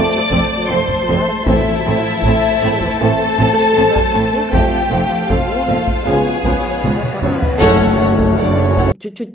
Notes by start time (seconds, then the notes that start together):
Already playing: F3 A3 C4 A4 C5 D5 A5 D6
0.31 F1 F2 A3 C4, taiko
0.68 F1 F2 A3 C4 C5 C6
0.88 taiko
1.08 F1 F2 A3 C4
1.45 A1 A2 E3 A3 C4 E4 A4 C5 E5 A5, taiko
1.86 A1 A2 A3 C4
2.22 A1 A2 A3 C4, taiko
2.63 A1 A2 A3 C4
2.81 taiko
2.99 A1 A2 E3 A3 C4 A4 A5
3.38 A1 A2 A3 C4, taiko
3.76 A1 A2 A3 C4
3.96 taiko
4.14 A1 A2 A3 C4
4.52 F1 F2 C3 A3 C4 F4 G4 F5 G5, taiko
4.91 F1 F2 A3 C4
5.29 F1 F2 A3 C4 F4 F5, taiko
5.68 F1 F2 A3 C4
5.87 taiko
6.05 C#2 C#3 F3 G#3 B3 F4 G#4 C#5 G#5
6.45 C#2 F3 B3, taiko
6.84 C#2 F3 B3, taiko mid
7.03 taiko mid
7.22 C#2 F3 B3 C#4 C#5, taiko low-mid
7.34 B3 B4
7.42 taiko low
7.59 F#1 F#2 F#3 A3 C#4 A4 C#5 F#5, taiko, tam-tam, impact
8.00 A4 C#5 F#5
8.18 taiko
8.36 F#1 F#2 D4 A4 C#5 D5 F#5
8.63 C#4 C#5
8.77 A4 C#5 F#5, taiko
8.88 B3 B4